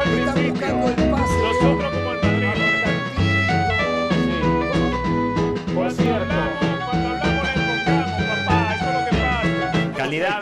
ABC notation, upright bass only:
X:1
M:4/4
L:1/8
Q:"Swing" 1/4=192
K:A
V:1 name="Upright bass" clef=bass
B,,,2 A,,, z B,,,2 C,,2 | E,,2 D,,2 F,, z G,,2 | A,,2 B,,2 =G,,2 F,,2 | E,,2 D,,2 C,,2 B,,,2 |
G,,,2 A,,, z B,,,2 F,,,2 | A,,, z B,,,2 C,,2 D,,2 | E,,2 F,,2 =G,,2 F,,2 | E,,2 C,,2 B,,,2 A,,,2 |]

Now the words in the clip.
al principio. buscando el pase. vea, Nosotros como el Madrid, a Jorge. picantito. Sí. ¿Cómo? Por cuando cierto, Hablamos, cuando hablamos la embocamos, papá. Eso es lo que pasa. Calidad